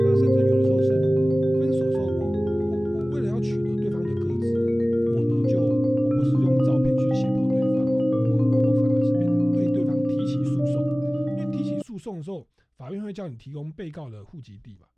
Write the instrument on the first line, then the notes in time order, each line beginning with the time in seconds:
marimba
Already playing: G#2
0.01 G4
0.14 C4
0.27 C5
0.40 G4
0.53 C4
0.65 C5
0.79 G4
0.90 D#3
1.03 G4
1.17 C4
1.30 C5
1.43 G4
1.54 C4
1.68 C5
1.81 G4
1.95 F2
2.08 F4
2.21 G#3
2.34 G#4
2.47 F4
2.61 G#3
2.73 G#4
2.85 F4
2.99 C3
3.12 F4
3.27 G#3
3.38 G#4
3.51 F4
3.65 G#3
3.78 G#4
3.91 F4
4.05 G2
4.17 F4
4.30 A#3
4.42 A#4
4.55 F4
4.68 A#3
4.80 A#4
4.93 F4
5.07 A#2
5.18 D4
5.31 C4
5.44 C5
5.58 D4
5.70 C4
5.84 C5
5.98 D4
6.11 C3
6.23 D#4
6.35 C4
6.46 C5
6.60 D#4
6.72 C4
6.85 C5
6.98 D#4
7.11 G3
7.24 D#4
7.38 C4
7.50 C5
7.62 D#4
7.74 C4
7.87 C5
8.00 D#4
8.13 A#2
8.25 D4
8.39 C4
8.53 C5
8.64 D4
8.78 C4
8.90 C5
9.02 D4
9.15 F3
9.28 D4
9.40 C4
9.53 C5
9.67 D4
9.79 C4
9.92 C5
10.05 D4
10.19 C3
10.34 D#4
10.46 D4
10.59 D5
10.74 D#4
10.88 D4
11.02 D5
11.14 D#4
11.27 G3
11.40 D#4
11.54 D4
11.67 D5